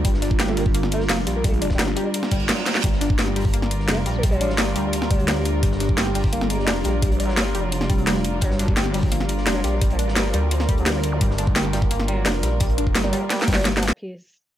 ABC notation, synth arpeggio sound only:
X:1
M:4/4
L:1/16
Q:1/4=172
K:Gm
V:1 name="Synth arpeggio sound" clef=bass
G, z D z G2 G,2 B,2 z2 B, z G, z | G, z D z G, z G,2 z2 G,2 G,2 z2 | G, z D z G2 G,2 B,2 z2 D2 G, z | G, z D z G, z G,2 z2 G,2 G, z3 |
G, z D z G2 G,2 B,2 z2 D2 G, z | G, z D z G, z G,2 z2 G, z G,2 z2 | G, z D z G2 G,2 B,2 z2 D2 G, z | G, z D z G, z G,2 z2 G,2 G, z3 |
G, z D z G2 G,2 B,2 z2 D2 G, z | G, z D z G, z G,2 z2 G,2 G,2 z2 |]